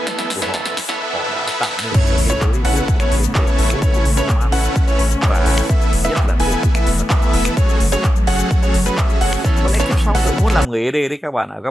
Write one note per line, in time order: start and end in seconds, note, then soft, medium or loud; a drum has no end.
0.00 0.97 A3 medium
0.00 riser medium
0.06 0.26 E3 medium
0.06 1.00 F#3 medium
0.06 1.00 G#3 medium
0.06 0.27 A3 medium
0.06 0.29 B3 medium
0.06 0.27 B3 medium
0.06 0.29 E4 medium
0.06 0.29 A4 medium
0.06 0.27 A4 loud
0.06 0.29 B4 medium
0.06 0.29 E5 medium
0.06 kick loud
0.06 snare loud
0.06 closed hi-hat medium
0.19 snare medium
0.19 closed hi-hat soft
0.30 0.46 F#1 loud
0.30 snare medium
0.30 open hi-hat loud
0.41 0.52 E3 medium
0.41 0.52 A3 medium
0.41 0.52 B3 loud
0.41 0.52 B3 medium
0.41 0.52 E4 loud
0.41 0.52 A4 medium
0.41 0.52 B4 medium
0.41 0.52 C#5 medium
0.41 0.52 E5 loud
0.41 snare medium
0.53 0.73 E3 medium
0.53 0.73 A3 medium
0.53 0.75 B3 medium
0.53 0.74 B3 medium
0.53 0.75 E4 medium
0.53 0.75 A4 medium
0.53 0.74 A4 loud
0.53 0.75 B4 medium
0.53 0.75 E5 medium
0.53 kick loud
0.53 snare medium
0.53 closed hi-hat medium
0.65 snare medium
0.65 closed hi-hat soft
0.77 0.93 F#1 loud
0.77 snare loud
0.77 open hi-hat loud
0.88 0.98 E3 medium
0.88 0.99 A3 medium
0.88 0.99 B3 medium
0.88 0.99 E4 medium
0.88 0.99 A4 medium
0.88 0.99 B4 medium
0.88 0.99 C#5 medium
0.88 0.99 E5 loud
0.88 snare medium
1.01 1.22 B3 medium
1.01 1.22 E4 medium
1.01 1.22 A4 medium
1.01 1.22 B4 medium
1.01 1.22 E5 medium
1.01 swell medium
1.24 1.46 B3 medium
1.24 1.46 E4 medium
1.24 1.46 A4 medium
1.24 1.46 B4 medium
1.24 1.46 E5 loud
1.47 1.69 B3 medium
1.47 1.69 E4 medium
1.47 1.69 A4 medium
1.47 1.69 B4 medium
1.47 1.69 E5 loud
1.47 snare medium
1.63 snare medium
1.71 1.93 B3 medium
1.71 1.93 E4 medium
1.71 1.93 A4 medium
1.71 1.93 B4 medium
1.71 1.93 E5 loud
1.79 snare loud
1.94 5.66 C#3 medium
1.94 5.66 A3 medium
1.94 3.80 B3 medium
1.94 2.16 C#4 medium
1.94 2.16 E4 medium
1.94 2.16 A4 medium
1.94 2.16 B4 medium
1.94 2.16 C#5 medium
1.94 kick loud
1.94 closed hi-hat medium
1.94 crash loud
1.94 sub drop medium
1.94 shaker medium
2.06 closed hi-hat soft
2.06 shaker soft
2.18 2.33 A1 loud
2.18 open hi-hat loud
2.30 2.43 C#4 loud
2.30 2.43 E4 loud
2.30 2.43 A4 medium
2.30 2.43 B4 medium
2.30 2.43 C#5 loud
2.30 closed hi-hat medium
2.30 shaker medium
2.41 kick loud
2.41 clap loud
2.41 closed hi-hat medium
2.41 shaker medium
2.53 closed hi-hat soft
2.53 shaker soft
2.65 2.80 A1 loud
2.65 2.97 C#4 medium
2.65 2.97 E4 medium
2.65 2.97 A4 medium
2.65 2.97 B4 medium
2.65 2.97 F#5 loud
2.65 2.97 F#5 medium
2.65 open hi-hat loud
2.76 closed hi-hat medium
2.76 shaker medium
2.88 kick loud
2.88 closed hi-hat medium
2.88 shaker medium
3.00 3.13 C#4 medium
3.00 3.13 E4 medium
3.00 3.13 A4 medium
3.00 3.13 B4 medium
3.00 3.13 C#5 medium
3.00 finger snap medium
3.00 closed hi-hat soft
3.00 shaker soft
3.12 3.27 A1 medium
3.12 open hi-hat loud
3.23 closed hi-hat medium
3.23 shaker medium
3.35 3.79 C#4 medium
3.35 3.79 E4 medium
3.35 3.79 A4 medium
3.35 3.79 B4 medium
3.35 3.79 C#5 medium
3.35 kick loud
3.35 clap loud
3.35 closed hi-hat medium
3.35 shaker medium
3.47 closed hi-hat soft
3.47 shaker soft
3.59 3.74 A1 medium
3.59 open hi-hat loud
3.70 finger snap medium
3.70 shaker medium
3.82 5.68 C#4 medium
3.82 4.04 C#4 medium
3.82 4.04 E4 medium
3.82 4.04 A4 medium
3.82 4.04 B4 medium
3.82 4.04 C#5 loud
3.82 kick loud
3.82 closed hi-hat medium
3.82 shaker medium
3.94 closed hi-hat soft
3.94 shaker soft
4.05 4.21 A1 loud
4.05 open hi-hat loud
4.17 4.31 C#4 loud
4.17 4.31 E4 loud
4.17 4.31 A4 loud
4.17 4.31 B4 loud
4.17 4.31 C#5 loud
4.17 closed hi-hat medium
4.17 shaker medium
4.29 kick loud
4.29 clap loud
4.29 closed hi-hat medium
4.29 shaker medium
4.41 closed hi-hat soft
4.41 shaker soft
4.52 4.68 A1 medium
4.52 4.85 C#4 medium
4.52 4.85 E4 medium
4.52 4.85 A4 medium
4.52 4.85 B4 medium
4.52 4.85 F#5 medium
4.52 4.85 F#5 loud
4.52 open hi-hat loud
4.64 closed hi-hat medium
4.64 shaker medium
4.76 kick loud
4.76 closed hi-hat medium
4.76 shaker medium
4.87 5.01 C#4 medium
4.87 5.01 E4 medium
4.87 5.01 A4 medium
4.87 5.01 B4 medium
4.87 5.01 C#5 medium
4.87 closed hi-hat soft
4.87 shaker soft
4.99 5.15 A1 medium
4.99 open hi-hat loud
5.11 closed hi-hat medium
5.11 shaker medium
5.22 5.67 C#4 medium
5.22 5.67 E4 medium
5.22 5.67 A4 medium
5.22 5.67 B4 medium
5.22 5.67 C#5 medium
5.22 kick loud
5.22 clap loud
5.22 closed hi-hat medium
5.22 shaker medium
5.34 closed hi-hat soft
5.34 shaker soft
5.46 5.62 A1 loud
5.46 open hi-hat loud
5.58 finger snap medium
5.58 shaker medium
5.69 7.55 E3 medium
5.69 10.65 A3 medium
5.69 7.55 B3 medium
5.69 5.91 B3 medium
5.69 5.91 E4 medium
5.69 5.91 A4 medium
5.69 5.91 B4 medium
5.69 5.91 E5 loud
5.69 kick loud
5.69 closed hi-hat medium
5.69 shaker medium
5.81 closed hi-hat soft
5.81 shaker soft
5.93 6.09 E1 loud
5.93 open hi-hat loud
6.05 6.18 B3 loud
6.05 6.18 E4 medium
6.05 6.18 A4 loud
6.05 6.18 B4 medium
6.05 6.18 E5 loud
6.05 shaker medium
6.16 kick loud
6.16 clap loud
6.16 closed hi-hat medium
6.16 shaker medium
6.28 closed hi-hat soft
6.28 shaker soft
6.40 6.55 E1 loud
6.40 6.72 B3 medium
6.40 6.72 E4 medium
6.40 6.72 A4 medium
6.40 6.72 B4 medium
6.40 6.72 G#5 medium
6.40 6.72 G#5 loud
6.40 open hi-hat loud
6.51 closed hi-hat medium
6.51 shaker medium
6.63 kick loud
6.63 closed hi-hat medium
6.63 shaker medium
6.75 6.88 B3 medium
6.75 6.88 E4 medium
6.75 6.88 A4 medium
6.75 6.88 B4 medium
6.75 6.88 E5 medium
6.75 finger snap medium
6.75 closed hi-hat soft
6.75 shaker soft
6.87 7.02 E1 medium
6.87 open hi-hat loud
6.98 closed hi-hat medium
6.98 shaker medium
7.10 7.54 B3 medium
7.10 7.54 E4 medium
7.10 7.54 A4 medium
7.10 7.54 B4 medium
7.10 7.54 E5 medium
7.10 kick loud
7.10 clap loud
7.10 closed hi-hat medium
7.10 shaker medium
7.22 closed hi-hat soft
7.22 shaker soft
7.33 7.49 E1 medium
7.33 open hi-hat loud
7.45 finger snap medium
7.45 closed hi-hat medium
7.45 shaker medium
7.57 9.43 F#3 medium
7.57 7.79 C#4 medium
7.57 7.79 F#4 medium
7.57 7.79 G#4 medium
7.57 7.79 A4 medium
7.57 7.79 C#5 loud
7.57 kick loud
7.57 closed hi-hat medium
7.57 shaker medium
7.69 closed hi-hat soft
7.69 shaker soft
7.80 7.96 F#1 loud
7.80 open hi-hat loud
7.92 8.06 C#4 loud
7.92 8.06 F#4 loud
7.92 8.06 G#4 loud
7.92 8.06 A4 loud
7.92 8.06 C#5 loud
7.92 shaker medium
8.04 kick loud
8.04 clap loud
8.04 closed hi-hat soft
8.04 shaker medium
8.16 closed hi-hat soft
8.16 shaker soft
8.27 8.43 F#1 loud
8.27 8.60 C#4 medium
8.27 8.60 F#4 medium
8.27 8.60 G#4 medium
8.27 8.60 A4 medium
8.27 8.60 F#5 medium
8.27 8.60 F#5 loud
8.27 open hi-hat loud
8.39 closed hi-hat medium
8.39 shaker medium
8.51 kick loud
8.51 closed hi-hat soft
8.51 shaker medium
8.62 8.76 C#4 medium
8.62 8.76 F#4 medium
8.62 8.76 G#4 medium
8.62 8.76 A4 medium
8.62 8.76 C#5 medium
8.62 closed hi-hat soft
8.62 shaker soft
8.74 8.90 F#1 loud
8.74 open hi-hat loud
8.86 8.96 C#4 loud
8.86 8.96 F#4 medium
8.86 8.96 G#4 medium
8.86 8.96 A4 medium
8.86 8.96 B4 loud
8.86 closed hi-hat medium
8.86 shaker medium
8.98 9.18 C#4 medium
8.98 9.18 F#4 medium
8.98 9.18 G#4 medium
8.98 9.18 A4 medium
8.98 9.18 E5 medium
8.98 kick loud
8.98 clap loud
8.98 closed hi-hat medium
8.98 shaker medium
9.09 closed hi-hat soft
9.09 shaker soft
9.21 9.37 F#1 medium
9.21 9.42 C#4 medium
9.21 9.42 F#4 medium
9.21 9.42 G#4 medium
9.21 9.42 A4 medium
9.21 9.42 F#5 medium
9.21 open hi-hat loud
9.33 finger snap medium
9.33 shaker medium
9.44 10.65 C#3 medium
9.44 9.64 E3 medium
9.44 10.65 B3 medium
9.44 9.64 B3 medium
9.44 9.66 C#4 medium
9.44 9.64 C#4 medium
9.44 9.66 E4 medium
9.44 9.66 A4 medium
9.44 9.65 A4 loud
9.44 9.66 B4 medium
9.44 9.66 C#5 loud
9.44 kick loud
9.44 shaker medium
9.56 closed hi-hat soft
9.56 shaker soft
9.68 9.84 A1 loud
9.68 open hi-hat loud
9.79 10.12 E3 medium
9.79 10.12 B3 medium
9.79 9.93 C#4 loud
9.79 10.12 C#4 medium
9.79 9.93 E4 medium
9.79 9.93 A4 loud
9.79 9.93 B4 loud
9.79 9.93 C#5 loud
9.79 10.12 C#5 medium
9.79 closed hi-hat medium
9.79 shaker medium
9.91 kick loud
9.91 clap loud
9.91 closed hi-hat medium
9.91 shaker medium
10.03 closed hi-hat soft
10.03 shaker soft
10.14 10.30 A1 medium
10.14 10.27 E3 medium
10.14 10.27 B3 medium
10.14 10.47 C#4 medium
10.14 10.27 C#4 medium
10.14 10.47 E4 medium
10.14 10.47 A4 medium
10.14 10.27 A4 loud
10.14 10.47 B4 medium
10.14 10.47 F#5 medium
10.14 10.47 F#5 loud
10.14 open hi-hat loud
10.27 shaker medium
10.38 kick loud
10.38 closed hi-hat soft
10.38 shaker medium
10.49 10.62 E3 medium
10.49 10.62 B3 medium
10.49 10.63 C#4 medium
10.49 10.62 C#4 medium
10.49 10.63 E4 medium
10.49 10.63 A4 medium
10.49 10.63 A4 loud
10.49 10.63 B4 medium
10.49 10.63 C#5 medium
10.49 finger snap medium
10.49 closed hi-hat soft
10.49 shaker soft
10.62 10.65 A1 medium
10.62 open hi-hat loud